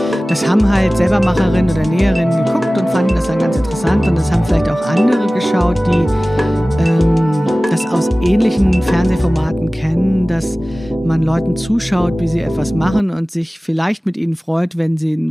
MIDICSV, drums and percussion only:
0, 0, Header, 1, 2, 480
1, 0, Start_track
1, 0, Tempo, 625000
1, 1537, Time_signature, 4, 2, 24, 8
1, 9983, End_track
2, 0, Start_track
2, 0, Title_t, "Drums"
2, 98, Note_on_c, 9, 37, 95
2, 98, Note_on_c, 9, 42, 51
2, 105, Note_on_c, 9, 69, 42
2, 175, Note_off_c, 9, 37, 0
2, 175, Note_off_c, 9, 42, 0
2, 182, Note_off_c, 9, 69, 0
2, 221, Note_on_c, 9, 42, 30
2, 221, Note_on_c, 9, 75, 81
2, 298, Note_off_c, 9, 42, 0
2, 298, Note_off_c, 9, 75, 0
2, 344, Note_on_c, 9, 69, 75
2, 420, Note_off_c, 9, 69, 0
2, 459, Note_on_c, 9, 42, 42
2, 460, Note_on_c, 9, 36, 99
2, 466, Note_on_c, 9, 69, 31
2, 536, Note_off_c, 9, 42, 0
2, 537, Note_off_c, 9, 36, 0
2, 543, Note_off_c, 9, 69, 0
2, 579, Note_on_c, 9, 42, 52
2, 585, Note_on_c, 9, 69, 42
2, 656, Note_off_c, 9, 42, 0
2, 662, Note_off_c, 9, 69, 0
2, 701, Note_on_c, 9, 42, 29
2, 778, Note_off_c, 9, 42, 0
2, 817, Note_on_c, 9, 36, 59
2, 822, Note_on_c, 9, 69, 75
2, 893, Note_off_c, 9, 36, 0
2, 899, Note_off_c, 9, 69, 0
2, 942, Note_on_c, 9, 42, 42
2, 942, Note_on_c, 9, 75, 71
2, 948, Note_on_c, 9, 69, 32
2, 1018, Note_off_c, 9, 42, 0
2, 1018, Note_off_c, 9, 75, 0
2, 1025, Note_off_c, 9, 69, 0
2, 1055, Note_on_c, 9, 37, 96
2, 1055, Note_on_c, 9, 42, 56
2, 1062, Note_on_c, 9, 69, 44
2, 1132, Note_off_c, 9, 37, 0
2, 1132, Note_off_c, 9, 42, 0
2, 1138, Note_off_c, 9, 69, 0
2, 1184, Note_on_c, 9, 69, 30
2, 1261, Note_off_c, 9, 69, 0
2, 1299, Note_on_c, 9, 69, 77
2, 1376, Note_off_c, 9, 69, 0
2, 1416, Note_on_c, 9, 42, 43
2, 1423, Note_on_c, 9, 69, 32
2, 1493, Note_off_c, 9, 42, 0
2, 1500, Note_off_c, 9, 69, 0
2, 1529, Note_on_c, 9, 42, 54
2, 1536, Note_on_c, 9, 36, 118
2, 1536, Note_on_c, 9, 69, 45
2, 1606, Note_off_c, 9, 42, 0
2, 1613, Note_off_c, 9, 36, 0
2, 1613, Note_off_c, 9, 69, 0
2, 1654, Note_on_c, 9, 75, 87
2, 1731, Note_off_c, 9, 75, 0
2, 1778, Note_on_c, 9, 69, 72
2, 1855, Note_off_c, 9, 69, 0
2, 1896, Note_on_c, 9, 42, 41
2, 1902, Note_on_c, 9, 69, 30
2, 1972, Note_off_c, 9, 42, 0
2, 1979, Note_off_c, 9, 69, 0
2, 2015, Note_on_c, 9, 37, 91
2, 2015, Note_on_c, 9, 42, 51
2, 2022, Note_on_c, 9, 69, 42
2, 2092, Note_off_c, 9, 37, 0
2, 2092, Note_off_c, 9, 42, 0
2, 2098, Note_off_c, 9, 69, 0
2, 2138, Note_on_c, 9, 42, 31
2, 2215, Note_off_c, 9, 42, 0
2, 2256, Note_on_c, 9, 69, 67
2, 2333, Note_off_c, 9, 69, 0
2, 2373, Note_on_c, 9, 42, 43
2, 2373, Note_on_c, 9, 75, 77
2, 2379, Note_on_c, 9, 69, 32
2, 2380, Note_on_c, 9, 36, 100
2, 2450, Note_off_c, 9, 42, 0
2, 2450, Note_off_c, 9, 75, 0
2, 2456, Note_off_c, 9, 69, 0
2, 2457, Note_off_c, 9, 36, 0
2, 2491, Note_on_c, 9, 42, 54
2, 2498, Note_on_c, 9, 69, 42
2, 2568, Note_off_c, 9, 42, 0
2, 2575, Note_off_c, 9, 69, 0
2, 2612, Note_on_c, 9, 42, 29
2, 2689, Note_off_c, 9, 42, 0
2, 2731, Note_on_c, 9, 69, 72
2, 2735, Note_on_c, 9, 36, 95
2, 2808, Note_off_c, 9, 69, 0
2, 2812, Note_off_c, 9, 36, 0
2, 2850, Note_on_c, 9, 42, 43
2, 2857, Note_on_c, 9, 69, 32
2, 2927, Note_off_c, 9, 42, 0
2, 2934, Note_off_c, 9, 69, 0
2, 2972, Note_on_c, 9, 37, 94
2, 2972, Note_on_c, 9, 42, 54
2, 2979, Note_on_c, 9, 69, 43
2, 3049, Note_off_c, 9, 37, 0
2, 3049, Note_off_c, 9, 42, 0
2, 3055, Note_off_c, 9, 69, 0
2, 3096, Note_on_c, 9, 75, 81
2, 3103, Note_on_c, 9, 69, 28
2, 3173, Note_off_c, 9, 75, 0
2, 3180, Note_off_c, 9, 69, 0
2, 3216, Note_on_c, 9, 69, 79
2, 3293, Note_off_c, 9, 69, 0
2, 3333, Note_on_c, 9, 42, 43
2, 3340, Note_on_c, 9, 69, 33
2, 3410, Note_off_c, 9, 42, 0
2, 3417, Note_off_c, 9, 69, 0
2, 3449, Note_on_c, 9, 42, 54
2, 3455, Note_on_c, 9, 36, 116
2, 3456, Note_on_c, 9, 69, 44
2, 3526, Note_off_c, 9, 42, 0
2, 3532, Note_off_c, 9, 36, 0
2, 3532, Note_off_c, 9, 69, 0
2, 3702, Note_on_c, 9, 69, 76
2, 3779, Note_off_c, 9, 69, 0
2, 3816, Note_on_c, 9, 42, 44
2, 3816, Note_on_c, 9, 75, 77
2, 3822, Note_on_c, 9, 69, 30
2, 3892, Note_off_c, 9, 42, 0
2, 3892, Note_off_c, 9, 75, 0
2, 3899, Note_off_c, 9, 69, 0
2, 3936, Note_on_c, 9, 37, 92
2, 3936, Note_on_c, 9, 42, 54
2, 3942, Note_on_c, 9, 69, 42
2, 4013, Note_off_c, 9, 37, 0
2, 4013, Note_off_c, 9, 42, 0
2, 4019, Note_off_c, 9, 69, 0
2, 4059, Note_on_c, 9, 42, 32
2, 4136, Note_off_c, 9, 42, 0
2, 4187, Note_on_c, 9, 69, 68
2, 4263, Note_off_c, 9, 69, 0
2, 4301, Note_on_c, 9, 36, 100
2, 4307, Note_on_c, 9, 42, 45
2, 4313, Note_on_c, 9, 69, 33
2, 4378, Note_off_c, 9, 36, 0
2, 4384, Note_off_c, 9, 42, 0
2, 4390, Note_off_c, 9, 69, 0
2, 4426, Note_on_c, 9, 42, 58
2, 4432, Note_on_c, 9, 69, 40
2, 4503, Note_off_c, 9, 42, 0
2, 4509, Note_off_c, 9, 69, 0
2, 4551, Note_on_c, 9, 42, 33
2, 4551, Note_on_c, 9, 75, 84
2, 4627, Note_off_c, 9, 42, 0
2, 4627, Note_off_c, 9, 75, 0
2, 4657, Note_on_c, 9, 36, 58
2, 4670, Note_on_c, 9, 69, 74
2, 4734, Note_off_c, 9, 36, 0
2, 4746, Note_off_c, 9, 69, 0
2, 4788, Note_on_c, 9, 42, 46
2, 4794, Note_on_c, 9, 69, 33
2, 4865, Note_off_c, 9, 42, 0
2, 4871, Note_off_c, 9, 69, 0
2, 4907, Note_on_c, 9, 37, 105
2, 4907, Note_on_c, 9, 42, 58
2, 4914, Note_on_c, 9, 69, 42
2, 4984, Note_off_c, 9, 37, 0
2, 4984, Note_off_c, 9, 42, 0
2, 4991, Note_off_c, 9, 69, 0
2, 5034, Note_on_c, 9, 69, 30
2, 5111, Note_off_c, 9, 69, 0
2, 5153, Note_on_c, 9, 69, 77
2, 5230, Note_off_c, 9, 69, 0
2, 5266, Note_on_c, 9, 42, 45
2, 5266, Note_on_c, 9, 75, 78
2, 5272, Note_on_c, 9, 69, 31
2, 5342, Note_off_c, 9, 42, 0
2, 5342, Note_off_c, 9, 75, 0
2, 5349, Note_off_c, 9, 69, 0
2, 5378, Note_on_c, 9, 36, 113
2, 5382, Note_on_c, 9, 42, 59
2, 5388, Note_on_c, 9, 69, 42
2, 5455, Note_off_c, 9, 36, 0
2, 5459, Note_off_c, 9, 42, 0
2, 5465, Note_off_c, 9, 69, 0
2, 5505, Note_on_c, 9, 42, 33
2, 5582, Note_off_c, 9, 42, 0
2, 5629, Note_on_c, 9, 69, 71
2, 5706, Note_off_c, 9, 69, 0
2, 5748, Note_on_c, 9, 42, 46
2, 5755, Note_on_c, 9, 69, 31
2, 5825, Note_off_c, 9, 42, 0
2, 5832, Note_off_c, 9, 69, 0
2, 5866, Note_on_c, 9, 37, 102
2, 5866, Note_on_c, 9, 42, 59
2, 5873, Note_on_c, 9, 69, 44
2, 5943, Note_off_c, 9, 37, 0
2, 5943, Note_off_c, 9, 42, 0
2, 5949, Note_off_c, 9, 69, 0
2, 5991, Note_on_c, 9, 42, 33
2, 5991, Note_on_c, 9, 75, 82
2, 6068, Note_off_c, 9, 42, 0
2, 6068, Note_off_c, 9, 75, 0
2, 6111, Note_on_c, 9, 69, 74
2, 6188, Note_off_c, 9, 69, 0
2, 6223, Note_on_c, 9, 36, 105
2, 6228, Note_on_c, 9, 42, 46
2, 6235, Note_on_c, 9, 69, 29
2, 6299, Note_off_c, 9, 36, 0
2, 6305, Note_off_c, 9, 42, 0
2, 6311, Note_off_c, 9, 69, 0
2, 6339, Note_on_c, 9, 36, 60
2, 6342, Note_on_c, 9, 42, 57
2, 6349, Note_on_c, 9, 69, 39
2, 6416, Note_off_c, 9, 36, 0
2, 6419, Note_off_c, 9, 42, 0
2, 6425, Note_off_c, 9, 69, 0
2, 6465, Note_on_c, 9, 42, 31
2, 6472, Note_on_c, 9, 69, 32
2, 6542, Note_off_c, 9, 42, 0
2, 6549, Note_off_c, 9, 69, 0
2, 6579, Note_on_c, 9, 36, 97
2, 6588, Note_on_c, 9, 69, 77
2, 6656, Note_off_c, 9, 36, 0
2, 6664, Note_off_c, 9, 69, 0
2, 6704, Note_on_c, 9, 42, 46
2, 6704, Note_on_c, 9, 75, 77
2, 6710, Note_on_c, 9, 69, 31
2, 6781, Note_off_c, 9, 42, 0
2, 6781, Note_off_c, 9, 75, 0
2, 6787, Note_off_c, 9, 69, 0
2, 6822, Note_on_c, 9, 37, 100
2, 6822, Note_on_c, 9, 42, 56
2, 6829, Note_on_c, 9, 69, 45
2, 6899, Note_off_c, 9, 37, 0
2, 6899, Note_off_c, 9, 42, 0
2, 6906, Note_off_c, 9, 69, 0
2, 6948, Note_on_c, 9, 42, 31
2, 6955, Note_on_c, 9, 69, 30
2, 7025, Note_off_c, 9, 42, 0
2, 7031, Note_off_c, 9, 69, 0
2, 7069, Note_on_c, 9, 69, 77
2, 7145, Note_off_c, 9, 69, 0
2, 7187, Note_on_c, 9, 42, 44
2, 7194, Note_on_c, 9, 69, 33
2, 7264, Note_off_c, 9, 42, 0
2, 7270, Note_off_c, 9, 69, 0
2, 8265, Note_on_c, 9, 69, 35
2, 8342, Note_off_c, 9, 69, 0
2, 8498, Note_on_c, 9, 69, 68
2, 8575, Note_off_c, 9, 69, 0
2, 8745, Note_on_c, 9, 69, 39
2, 8822, Note_off_c, 9, 69, 0
2, 8986, Note_on_c, 9, 69, 66
2, 9063, Note_off_c, 9, 69, 0
2, 9105, Note_on_c, 9, 69, 28
2, 9182, Note_off_c, 9, 69, 0
2, 9221, Note_on_c, 9, 69, 37
2, 9298, Note_off_c, 9, 69, 0
2, 9465, Note_on_c, 9, 69, 69
2, 9542, Note_off_c, 9, 69, 0
2, 9592, Note_on_c, 9, 69, 27
2, 9669, Note_off_c, 9, 69, 0
2, 9707, Note_on_c, 9, 69, 39
2, 9784, Note_off_c, 9, 69, 0
2, 9948, Note_on_c, 9, 69, 64
2, 9983, Note_off_c, 9, 69, 0
2, 9983, End_track
0, 0, End_of_file